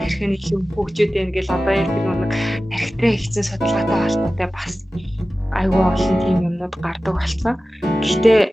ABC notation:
X:1
M:4/4
L:1/16
Q:"Swing 16ths" 1/4=114
K:A
V:1 name="Steel-string acoustic guitar" clef=bass
[=C,E,]2 z [C,E,]2 [C,E,]2 [C,E,]2 z2 [C,E,=CE=G]2 [C,E,CEG] [A,^CEB]2- | [A,CEB]3 [A,C]2 [A,C]2 [A,C]2 z2 [A,CEB]2 [A,CEB]3 | [F,,C,F,]2 z [F,,C,F,]2 [F,,C,F,]2 [F,,C,F,]2 z2 [F,,C,F,A,CG]2 [F,,C,F,A,CG]3 | [D,E,]2 z [D,E,]2 [D,E,]2 [D,E,]2 z2 [D,E,A,DF]2 [D,E,A,DF]3 |]
V:2 name="Upright bass" clef=bass
=C,,6 D,,2 C,,6 A,,,2 | A,,,6 B,,,2 A,,,8 | F,,,6 G,,,2 F,,,6 A,,,2 | D,,6 C,,2 D,,8 |]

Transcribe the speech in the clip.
тарих нь илүү хөгжөөд байна гэл одоо яг тэр нэг тарихтай хийсэн судалгаатай холбоотой бас айгүй олон тийм юмнууд гардаг болсон. Гэхдээ